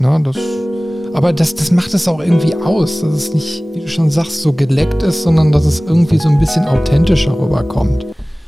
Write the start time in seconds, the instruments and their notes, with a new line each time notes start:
0.35 tine electric piano G#3 B3 F#4 A#4
2.30 tine electric piano G#3 E4 F#4 B4
4.79 fm bass G#1, tine electric piano G#3 B3 F#4 A#4
5.28 fm bass D#2
5.37 fm bass D#2
5.55 fm bass D#2
5.92 fm bass G#2
6.11 fm bass G#2
6.20 tine electric piano G#5
6.39 fm bass G#1
6.48 tine electric piano D#5 F#5
6.67 tine electric piano B4 D#5
6.74 fm bass F#1, tine electric piano G#3 E4 F#4 B4
6.94 fm bass C#2
7.04 fm bass F#1
7.50 fm bass B1
7.59 fm bass B1
7.78 fm bass B1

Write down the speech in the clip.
Ne? Das aber das, das macht es auch irgendwie aus, dass es nicht, wie du schon sagst, so geleckt ist, sondern dass es irgendwie so ein bisschen authentischer rüberkommt.